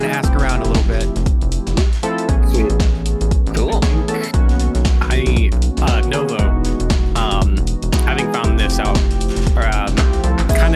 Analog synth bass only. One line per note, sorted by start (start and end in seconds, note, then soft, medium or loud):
0.24 0.58 F1 loud
0.65 1.10 F1 medium
1.16 1.34 F1 loud
1.42 1.59 F1 loud
1.67 1.75 F1 medium
2.29 2.64 A1 loud
2.70 3.15 A1 loud
3.21 3.39 A1 loud
3.47 3.65 A1 loud
3.72 3.80 A1 medium
4.34 4.69 B1 loud
4.75 5.20 B1 medium
5.26 5.44 B1 loud
5.52 5.70 B1 loud
5.77 5.85 B1 medium
6.39 6.74 E1 loud
6.80 7.25 E1 loud
7.31 7.49 E1 medium
7.57 7.75 E1 loud
7.83 7.90 E1 medium
8.44 8.79 F1 loud
8.85 9.30 F1 loud
9.36 9.54 F1 medium
9.62 9.80 F1 loud
9.88 9.95 F1 medium
9.98 10.18 C2 medium
10.24 10.35 C2 medium
10.39 10.47 A1 medium
10.49 10.75 A1 loud